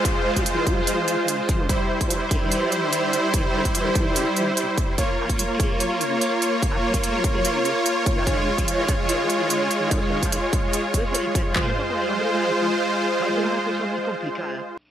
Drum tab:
HH |x--xx-x-x-x-x-x-|x--xx-x-x-x-x-x-|x--xx-x-x-x-x-x-|x--xx-x-x-x-x-x-|
CP |----------------|----------------|----------------|----------------|
FT |----------------|----------------|----------------|----------------|
BD |o--o--o-------o-|o--o--o---------|o--o--o-------o-|o--o--o---------|

HH |x--xx-x-x-x-x-x-|x--xx-x-x-x-x-x-|x--xx-x-x-x-x-x-|----------------|
CP |----------------|----------------|----------------|x---------------|
FT |----------------|----------------|----------------|o---------------|
BD |o--o--o-------o-|o--o--o---------|o--o--o---o---o-|o---------------|

HH |----------------|
CP |----------------|
FT |----------------|
BD |----------------|